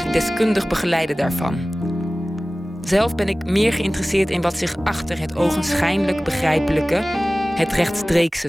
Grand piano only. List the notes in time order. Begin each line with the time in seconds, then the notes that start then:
Already playing: D2
0.05 G#3 A#3 D4
1.22 F2
1.81 F3 G#3 D#4
3.00 D#2
3.59 D#3 G3 D4
4.78 D#2
5.38 D#3 G3 D4
6.55 D2
7.13 G#3 A#3 D4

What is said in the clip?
het deskundig begeleiden daarvan. Zelf ben ik meer geïnteresseerd in wat zich achter het ogenschijnlijk begrijpelijke, het rechtstreekse